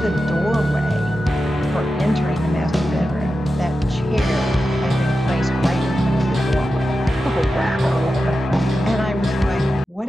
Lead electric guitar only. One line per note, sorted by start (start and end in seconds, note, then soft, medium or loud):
0.00 3.41 F#5 loud
4.19 4.56 D4 loud
4.56 4.91 E4 medium
4.91 5.28 G4 medium
5.28 5.63 B4 loud
5.64 6.38 A4 loud
6.36 7.07 G4 medium
7.08 7.76 E4 medium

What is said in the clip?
the doorway for entering the master bedroom, that chair had been placed right in the middle of the doorway. Oh, wow. And I was like, what